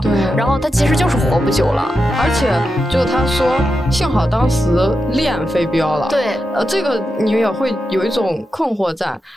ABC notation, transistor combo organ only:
X:1
M:4/4
L:1/16
Q:1/4=110
K:Bbm
V:1 name="Transistor combo organ"
[A,CDE]3 z3 [A,CDE]2 z [A,CDE]3 z2 [A,CDE] z | [F,CE]3 z3 [F,CE]2 z [F,CE]3 z2 [F,CE] z | [A,CDE]16- | [A,CDE]16 |]